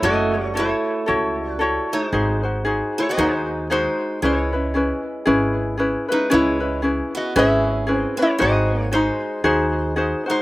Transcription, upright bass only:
0.02 F#1
1.09 C#2
2.13 G#1
3.18 D#2
4.23 C#2
5.27 G#1
6.32 C#2
7.36 G#1
8.41 G#1
9.44 D#2

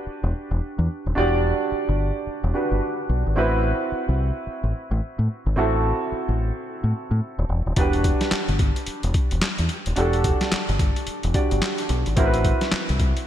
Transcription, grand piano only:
Already playing: D4 F#4 G4 B4
1.15 D4 F#4 G4 D5
2.54 D4 F#4 G4 B4
3.36 C4 E4 F#4 B4
5.56 C4 E4 F#4 A4
7.76 D4 F#4 G4 B4
9.96 D4 F#4 G4 A4
11.34 D4 F#4 G4 D5
12.16 C4 E4 F#4 A#4
12.25 B4

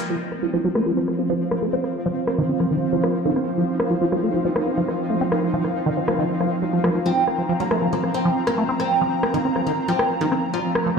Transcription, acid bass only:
0.10 F3
0.43 F3
0.54 F3
0.64 F#3
0.75 A3
0.86 F3
0.97 F3
1.19 C4
1.30 F3
1.62 A3
1.73 C4
2.06 F3
2.38 D#3
2.49 C4
2.60 F3
2.71 D#3
2.93 F3
3.25 D#3
3.36 C4
3.58 F3
3.90 F3
4.01 F3
4.12 F#3
4.23 A3
4.34 F3
4.45 F3
4.67 C4
4.77 F3
5.10 A3
5.21 C4
5.54 F3
5.86 D#3
5.97 C4
6.08 F3
6.19 D#3
6.40 F3
6.62 F#3
6.73 F3
6.84 F3
6.95 F3
7.06 F3
7.38 F3
7.49 F3
7.60 F#3
7.71 A3
7.82 F3
7.93 F3
8.14 C4
8.25 F3
8.58 A3
8.69 C4
9.01 F3
9.34 D#3
9.45 C4
9.56 F3
9.67 D#3
9.88 F3
10.21 D#3
10.32 C4
10.54 F3
10.86 F3

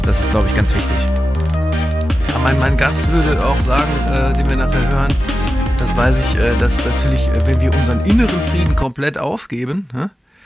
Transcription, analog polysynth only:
0.04 C4 D#4 A#4 D5 F5
0.22 C4 D#4 A#4 D5 G5
0.70 C4 D#4 A#4 D5 F5
0.89 C4 D#4 A#4 D5 F5
1.72 A#3 D#4 G4 D5 G5
2.20 A#3 D#4 G4 D5 F5
2.47 A#3 D#4 G4 D5 A#5
3.04 A#3 D4 G#4 C5 F5
3.22 A#3 D4 G#4 C5 G5
3.70 A#3 D4 G#4 C5 F5
3.89 A#3 D4 G#4 C5 F5
4.72 G#3 D#4 G4 C5 G5
5.20 G#3 D#4 G4 C5 D#5
5.47 G#3 D#4 G4 C5
6.04 C4 D#4 A#4 D5 F5
6.22 C4 D#4 A#4 D5 G5
6.70 C4 D#4 A#4 D5 F5
6.89 C4 D#4 A#4 D5 F5
7.72 A#3 D#4 G4 D5 G5
8.20 A#3 D#4 G4 D5 F5
8.47 A#3 D#4 G4 D5 A#5

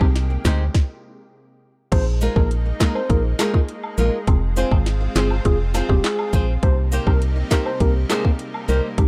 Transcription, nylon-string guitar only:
0.30 muted nylon-string guitar stroke
0.44 G#3 D#4 G4 C5
2.21 G#3 D#4 F4 A#4
2.65 muted nylon-string guitar stroke
2.80 G#3 D#4 F4 A#4
3.39 G#3 D#4 F4 A#4
3.98 G#3 D#4 F4 A#4
4.56 C4 F4 G#4 C5
5.01 muted nylon-string guitar stroke
5.15 C4 F4 G#4 C5
5.74 C4 F4 G#4 C5
6.33 C4 F4 G#4 C5
6.92 A#3 D#4 G4 C5
7.36 muted nylon-string guitar stroke
7.50 A#3 D#4 G4 C5
8.09 A#3 D#4 G4 C5
8.68 A#3 D#4 G4 C5

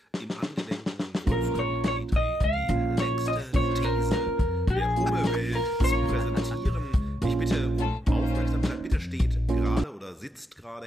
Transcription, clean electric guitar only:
1.32 A#4
1.59 C#5
1.88 C#5
2.16 D#5
2.44 F5
3.00 C#5
3.28 D#5
3.56 C#5
3.84 A#4
4.13 A#4
4.70 G#4
5.27 A#4
5.55 A#4
5.84 C#5

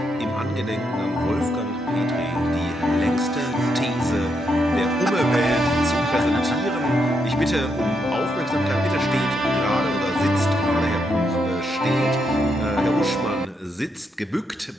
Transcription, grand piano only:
0.00 D4
0.22 E4
0.69 E4
0.93 D4
1.16 D4
1.40 B3
1.87 D4
2.11 E4
2.35 D4
2.83 D4
3.06 B3
3.53 D4
3.77 E4
4.00 D4
4.48 D4
4.72 B3
5.19 D4
5.42 E4
5.66 D4
6.13 D4
6.37 B3
6.84 D4
7.08 E4
7.32 D4
7.78 E4
8.03 C4
8.50 D4
8.74 E4
8.98 D4
9.44 E4
9.68 C4
10.16 D4
10.39 E4
10.63 D4
11.10 E4
11.34 C4
11.81 D4
12.05 E4
12.29 D4
12.77 D4
13.00 B4

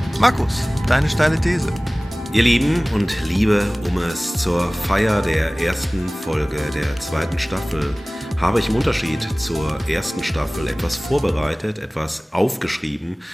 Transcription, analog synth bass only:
0.38 D2
0.63 G1
1.12 A2
1.37 A1
2.51 A1
2.61 A1
3.11 A#1
3.25 D2
3.35 A#1
4.35 D2
4.59 F1
5.09 C2
5.34 C2
6.47 C2
6.58 C2
7.07 E2
7.22 E2
7.32 A1
8.31 D2
8.56 G1
9.05 A2
9.30 A1
10.44 A1
10.54 A1
11.04 A#1
11.18 D2
11.29 A#1

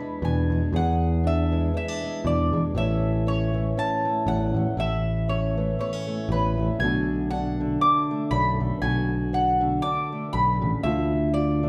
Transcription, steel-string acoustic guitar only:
Already playing: E2 E3 D4 G#4
0.00 G#3
0.23 B2 D4
0.52 G#3
0.73 E2 G#4
1.24 D4
1.52 E3 G#3
1.74 B3
1.88 D4
2.03 G#3
2.23 B2 D4
2.54 G#3
2.75 A2 E3 A3 C#4 E4
3.27 C#4
3.53 E3 A3
3.77 C#4
4.05 A3
4.27 E2 C#4
4.56 A3
4.77 A2 E4
5.29 C#4
5.57 E3 A3
5.79 B3
5.93 C#4
6.07 A3
6.30 E2 C#4
6.59 A3
6.81 B2 D3 A3 D4 F#4
7.33 D4
7.60 D3 A3
7.82 D4
8.11 A3
8.31 F#2 D4
8.61 A3
8.83 B2 F#4
9.33 D4
9.60 D3 A3
9.83 D4
10.12 A3
10.33 B2
10.61 C#3
10.85 D3 F4
11.35 F4
11.63 A3 D4

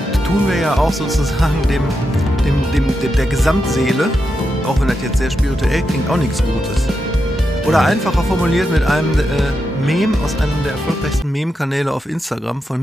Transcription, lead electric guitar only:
Already playing: C5
0.16 A#4
2.40 C5
2.59 C5
2.64 A#4
3.38 G4
3.64 G4
4.14 A4
6.39 C5
6.89 A#4
7.39 D5
7.63 C5
8.13 A#4
9.90 C5
10.39 A4
10.76 G4
11.14 G4

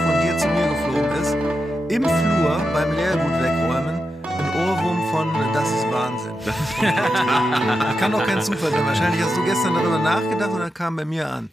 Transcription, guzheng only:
Already playing: E3 F#3 D4 F#4
0.93 D3
2.02 E3
3.11 E3
5.34 A2
5.64 E3
5.92 A3
7.61 A2
8.70 A2
9.78 A2

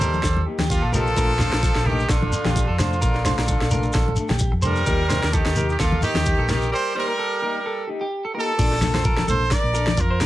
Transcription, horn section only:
Already playing: A4 C5
0.70 A#3 F4
0.93 F4 A4
1.85 D#4 G4
2.10 D4 F4
2.80 D4 F4
4.64 G4 A#4
5.34 D#4 G4
5.69 D#4 G4
5.79 A#3 F4
6.02 D#4 G4
6.50 D#4 G4
6.73 G4 C5
6.97 G4 A#4
8.36 F4 A4
9.29 A4 C5
9.52 A#4 D5
10.00 F4 A#4

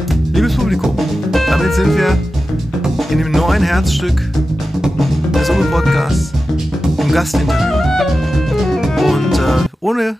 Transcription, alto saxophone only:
1.35 C5
1.60 A#4
1.84 G#4
5.35 C5
5.62 A#4
5.86 A#4
7.50 E5
7.61 F5
7.70 D#5
7.80 F5
7.84 F#5
8.02 C#5
8.12 C5
8.51 G#4
8.64 F#4
8.77 A#3
8.87 D#4
8.99 F#4
9.10 F4

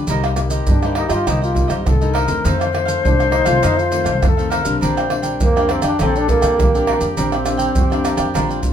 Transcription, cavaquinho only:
0.09 D#4 A#4 C5 D#5
0.25 A#4 C5 D#5
0.38 muted cavaquinho stroke
0.51 A#4 C5 D#5
0.84 A#4 C5 D#5
0.96 D#4 A#4 C5 D#5
1.10 A#4 C5 D#5
1.26 D#4 A#4 C5 D#5
1.42 A#4 C5 D#5
1.54 muted cavaquinho stroke
1.68 A#4 C5 D#5
2.01 A#4 C5 D#5
2.13 D#4 A#4 C5 D#5
2.26 A#4 C5 D#5
2.44 D#4 A4 C5 F5
2.59 A4 C5 F5
2.73 muted cavaquinho stroke
2.85 A4 C5 F5
3.19 A4 C5 F5
3.31 D#4 A4 C5 F5
3.45 A4 C5 F5
3.62 D#4 A4 C5 F5
3.77 A4 C5 F5
3.90 muted cavaquinho stroke
4.04 A4 C5 F5
4.37 A4 C5 F5
4.50 D#4 A4 C5 F5
4.64 A4 C5 F5
4.81 D4 A#4 D5 G5
4.97 A#4 D5 G5
5.10 muted cavaquinho stroke
5.22 A#4 D5 G5
5.56 A#4 D5 G5
5.70 D4 A#4 D5 G5
5.83 A#4 D5 G5
6.00 D4 A#4 D5 G5
6.15 A#4 D5 G5
6.28 muted cavaquinho stroke
6.41 A#4 D5 G5
6.74 A#4 D5 G5
6.87 D4 A#4 D5 G5
7.00 A#4 D5 G5
7.17 D4 A#4 D5 G5
7.32 A#4 D5 G5
7.45 muted cavaquinho stroke
7.57 A#4 D5 G5
7.90 A#4 D5 G5
8.04 D4 A#4 D5 G5
8.17 A#4 D5 G5
8.34 D4 A#4 D5 G5
8.49 A#4 D5 G5
8.62 muted cavaquinho stroke

